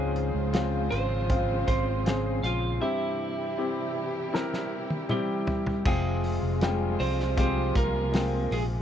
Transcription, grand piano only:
0.00 0.87 G#2 medium
0.00 0.49 C4 medium
0.00 0.50 C#4 medium
0.00 0.50 F4 medium
0.53 1.26 C#3 medium
0.53 1.25 C4 medium
0.53 1.26 F4 medium
1.29 2.02 C#3 medium
1.29 2.01 C4 medium
1.29 2.02 F4 medium
2.05 2.78 C#3 medium
2.05 2.78 C4 medium
2.05 2.78 G#4 medium
2.81 3.91 G2 medium
2.81 3.53 C4 medium
2.81 3.54 E4 medium
2.81 3.54 G4 medium
3.57 4.29 C4 medium
3.57 4.30 E4 medium
3.57 4.30 G4 medium
4.33 5.05 C4 medium
4.33 5.06 E4 medium
4.33 5.06 A#4 medium
5.09 5.81 C4 medium
5.09 5.81 E4 medium
5.09 5.82 G4 medium
5.85 6.96 C3 medium
5.85 6.57 G#3 medium
5.85 6.58 C4 medium
5.85 6.58 F4 medium
5.85 6.58 G5 medium
6.62 6.68 G3 medium
6.62 7.34 C4 medium
6.62 7.34 F4 medium
6.62 7.34 G5 medium
6.68 7.35 G#3 medium
7.37 8.09 G#3 medium
7.37 8.09 C4 medium
7.37 8.09 F4 medium
7.37 8.10 G4 medium
8.13 8.81 G#3 medium
8.13 8.81 C4 medium
8.13 8.81 F4 medium
8.13 8.81 G5 medium

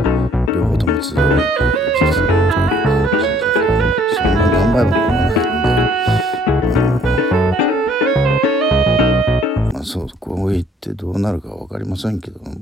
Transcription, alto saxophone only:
1.18 1.39 B4 medium
1.38 1.58 D#5 loud
1.57 1.77 B4 medium
1.76 1.96 C#5 loud
1.95 2.11 C5 loud
2.11 2.31 B4 medium
2.30 2.52 A4 loud
2.50 2.70 E4 medium
2.68 2.85 F#4 medium
2.86 3.06 A4 loud
3.04 3.22 B4 medium
3.23 3.40 C#5 loud
3.42 3.62 B4 loud
3.60 3.81 A4 loud
3.80 4.00 B4 medium
3.98 4.18 A4 loud
4.17 4.34 F#4 medium
4.35 4.75 E4 medium
4.74 4.90 C#4 medium
4.91 5.11 E4 medium
5.10 5.29 F#4 medium
5.29 5.38 A4 medium
5.37 6.76 F#4 loud
7.05 7.30 B4 medium
7.33 7.50 A4 medium
7.52 7.71 F#4 medium
7.69 7.90 A4 loud
7.89 8.08 B4 loud
8.07 8.26 C#5 loud
8.25 8.45 C5 loud
8.43 8.63 C#5 loud
8.61 9.46 D#5 loud

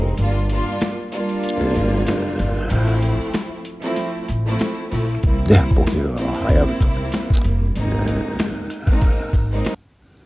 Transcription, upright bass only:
0.00 0.13 F1 medium
0.18 0.59 G1 loud
1.76 2.02 G1 medium
2.40 2.65 G1 medium
2.71 3.11 A1 loud
4.29 4.55 A1 medium
4.92 5.18 A#1 medium
5.24 5.64 C2 loud
6.81 7.07 C2 medium
7.45 7.71 F1 medium
7.77 8.17 G#1 loud
9.33 9.60 G#1 medium

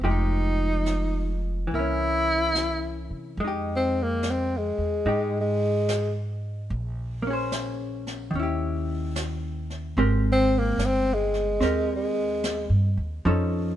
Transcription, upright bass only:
0.01 1.65 F1 medium
1.71 3.07 C2 medium
3.10 3.37 C3 soft
3.37 4.72 F2 medium
4.78 5.04 E2 medium
5.05 6.66 G#2 medium
6.70 8.29 A#1 medium
8.34 9.92 D#2 medium
9.97 10.74 G#1 medium
10.78 11.56 G1 medium
11.60 12.66 D#2 medium
12.69 12.95 G2 medium
12.97 13.23 D#2 medium
13.25 13.77 F2 medium

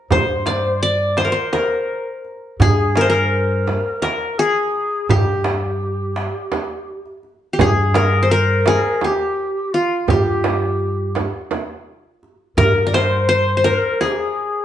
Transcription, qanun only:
0.00 0.15 A#4 medium
0.12 1.17 C5 loud
0.46 0.82 D5 medium
0.83 1.81 D5 loud
1.18 1.32 C5 medium
1.25 1.52 A#4 medium
1.32 2.38 C5 medium
1.53 2.66 A#4 medium
2.62 3.83 G#4 loud
2.97 3.09 A#4 loud
3.01 4.07 C5 medium
3.10 4.02 A#4 loud
4.02 5.16 A#4 medium
4.39 5.16 G#4 loud
5.10 7.20 G4 medium
7.53 7.67 G4 medium
7.61 8.67 G#4 loud
7.95 8.31 A#4 medium
8.23 9.28 C5 medium
8.31 9.45 A#4 loud
8.67 9.10 G#4 loud
9.04 10.10 G4 medium
9.74 11.09 F4 medium
10.10 11.48 G4 medium
12.58 12.86 A#4 loud
12.87 13.64 A#4 medium
12.94 13.28 C5 loud
13.29 13.57 C5 loud
13.57 14.63 C5 medium
13.64 14.64 A#4 loud
14.01 14.64 G#4 medium

